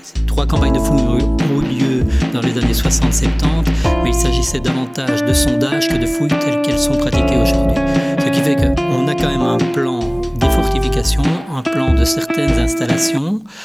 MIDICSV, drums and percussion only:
0, 0, Header, 1, 2, 480
1, 0, Start_track
1, 0, Key_signature, -1, "minor"
1, 0, Tempo, 821918
1, 325, Time_signature, 4, 2, 24, 8
1, 7695, End_track
2, 0, Start_track
2, 0, Title_t, "Drums"
2, 91, Note_on_c, 9, 42, 61
2, 149, Note_off_c, 9, 42, 0
2, 219, Note_on_c, 9, 42, 37
2, 278, Note_off_c, 9, 42, 0
2, 327, Note_on_c, 9, 36, 108
2, 329, Note_on_c, 9, 42, 84
2, 385, Note_off_c, 9, 36, 0
2, 388, Note_off_c, 9, 42, 0
2, 573, Note_on_c, 9, 42, 65
2, 631, Note_off_c, 9, 42, 0
2, 700, Note_on_c, 9, 42, 40
2, 759, Note_off_c, 9, 42, 0
2, 810, Note_on_c, 9, 42, 82
2, 818, Note_on_c, 9, 38, 106
2, 868, Note_off_c, 9, 42, 0
2, 877, Note_off_c, 9, 38, 0
2, 949, Note_on_c, 9, 38, 34
2, 1007, Note_off_c, 9, 38, 0
2, 1049, Note_on_c, 9, 42, 65
2, 1058, Note_on_c, 9, 38, 48
2, 1107, Note_off_c, 9, 42, 0
2, 1116, Note_off_c, 9, 38, 0
2, 1176, Note_on_c, 9, 36, 86
2, 1234, Note_off_c, 9, 36, 0
2, 1286, Note_on_c, 9, 42, 77
2, 1295, Note_on_c, 9, 38, 98
2, 1344, Note_off_c, 9, 42, 0
2, 1353, Note_off_c, 9, 38, 0
2, 1414, Note_on_c, 9, 42, 69
2, 1423, Note_on_c, 9, 38, 95
2, 1473, Note_off_c, 9, 42, 0
2, 1482, Note_off_c, 9, 38, 0
2, 1525, Note_on_c, 9, 42, 69
2, 1534, Note_on_c, 9, 38, 97
2, 1584, Note_off_c, 9, 42, 0
2, 1593, Note_off_c, 9, 38, 0
2, 1656, Note_on_c, 9, 42, 77
2, 1665, Note_on_c, 9, 38, 97
2, 1715, Note_off_c, 9, 42, 0
2, 1723, Note_off_c, 9, 38, 0
2, 1762, Note_on_c, 9, 42, 68
2, 1771, Note_on_c, 9, 38, 93
2, 1821, Note_off_c, 9, 42, 0
2, 1829, Note_off_c, 9, 38, 0
2, 1892, Note_on_c, 9, 42, 74
2, 1901, Note_on_c, 9, 38, 100
2, 1951, Note_off_c, 9, 42, 0
2, 1959, Note_off_c, 9, 38, 0
2, 2003, Note_on_c, 9, 42, 76
2, 2011, Note_on_c, 9, 38, 98
2, 2061, Note_off_c, 9, 42, 0
2, 2070, Note_off_c, 9, 38, 0
2, 2133, Note_on_c, 9, 42, 70
2, 2142, Note_on_c, 9, 38, 98
2, 2192, Note_off_c, 9, 42, 0
2, 2201, Note_off_c, 9, 38, 0
2, 2244, Note_on_c, 9, 42, 80
2, 2245, Note_on_c, 9, 36, 108
2, 2303, Note_off_c, 9, 42, 0
2, 2304, Note_off_c, 9, 36, 0
2, 2483, Note_on_c, 9, 42, 61
2, 2542, Note_off_c, 9, 42, 0
2, 2722, Note_on_c, 9, 42, 81
2, 2731, Note_on_c, 9, 38, 107
2, 2780, Note_off_c, 9, 42, 0
2, 2789, Note_off_c, 9, 38, 0
2, 2962, Note_on_c, 9, 42, 60
2, 3020, Note_off_c, 9, 42, 0
2, 3093, Note_on_c, 9, 36, 88
2, 3151, Note_off_c, 9, 36, 0
2, 3198, Note_on_c, 9, 42, 83
2, 3257, Note_off_c, 9, 42, 0
2, 3438, Note_on_c, 9, 42, 61
2, 3447, Note_on_c, 9, 38, 43
2, 3497, Note_off_c, 9, 42, 0
2, 3505, Note_off_c, 9, 38, 0
2, 3676, Note_on_c, 9, 42, 79
2, 3685, Note_on_c, 9, 38, 112
2, 3735, Note_off_c, 9, 42, 0
2, 3743, Note_off_c, 9, 38, 0
2, 3918, Note_on_c, 9, 42, 65
2, 3976, Note_off_c, 9, 42, 0
2, 4049, Note_on_c, 9, 42, 39
2, 4107, Note_off_c, 9, 42, 0
2, 4159, Note_on_c, 9, 42, 82
2, 4163, Note_on_c, 9, 36, 109
2, 4218, Note_off_c, 9, 42, 0
2, 4221, Note_off_c, 9, 36, 0
2, 4402, Note_on_c, 9, 42, 66
2, 4460, Note_off_c, 9, 42, 0
2, 4532, Note_on_c, 9, 42, 41
2, 4590, Note_off_c, 9, 42, 0
2, 4640, Note_on_c, 9, 42, 79
2, 4649, Note_on_c, 9, 38, 108
2, 4698, Note_off_c, 9, 42, 0
2, 4707, Note_off_c, 9, 38, 0
2, 4780, Note_on_c, 9, 38, 35
2, 4838, Note_off_c, 9, 38, 0
2, 4881, Note_on_c, 9, 42, 64
2, 4890, Note_on_c, 9, 38, 51
2, 4940, Note_off_c, 9, 42, 0
2, 4948, Note_off_c, 9, 38, 0
2, 5013, Note_on_c, 9, 36, 85
2, 5072, Note_off_c, 9, 36, 0
2, 5123, Note_on_c, 9, 42, 75
2, 5182, Note_off_c, 9, 42, 0
2, 5362, Note_on_c, 9, 42, 56
2, 5371, Note_on_c, 9, 38, 45
2, 5421, Note_off_c, 9, 42, 0
2, 5430, Note_off_c, 9, 38, 0
2, 5603, Note_on_c, 9, 42, 85
2, 5612, Note_on_c, 9, 38, 111
2, 5662, Note_off_c, 9, 42, 0
2, 5671, Note_off_c, 9, 38, 0
2, 5846, Note_on_c, 9, 42, 65
2, 5905, Note_off_c, 9, 42, 0
2, 5975, Note_on_c, 9, 42, 42
2, 6034, Note_off_c, 9, 42, 0
2, 6080, Note_on_c, 9, 42, 84
2, 6084, Note_on_c, 9, 36, 115
2, 6139, Note_off_c, 9, 42, 0
2, 6142, Note_off_c, 9, 36, 0
2, 6325, Note_on_c, 9, 42, 62
2, 6383, Note_off_c, 9, 42, 0
2, 6563, Note_on_c, 9, 42, 86
2, 6572, Note_on_c, 9, 38, 107
2, 6621, Note_off_c, 9, 42, 0
2, 6630, Note_off_c, 9, 38, 0
2, 6804, Note_on_c, 9, 42, 61
2, 6863, Note_off_c, 9, 42, 0
2, 6935, Note_on_c, 9, 36, 91
2, 6994, Note_off_c, 9, 36, 0
2, 7044, Note_on_c, 9, 42, 83
2, 7103, Note_off_c, 9, 42, 0
2, 7288, Note_on_c, 9, 42, 68
2, 7297, Note_on_c, 9, 38, 47
2, 7347, Note_off_c, 9, 42, 0
2, 7356, Note_off_c, 9, 38, 0
2, 7527, Note_on_c, 9, 42, 78
2, 7536, Note_on_c, 9, 38, 113
2, 7585, Note_off_c, 9, 42, 0
2, 7594, Note_off_c, 9, 38, 0
2, 7695, End_track
0, 0, End_of_file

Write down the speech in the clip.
Trois campagnes de fouilles ont eu lieu dans les années 60-70, mais il s'agissait davantage de sondages que de fouilles telles qu'elles sont pratiquées aujourd'hui. Ce qui fait qu'on a quand même un plan des fortifications, un plan de certaines installations,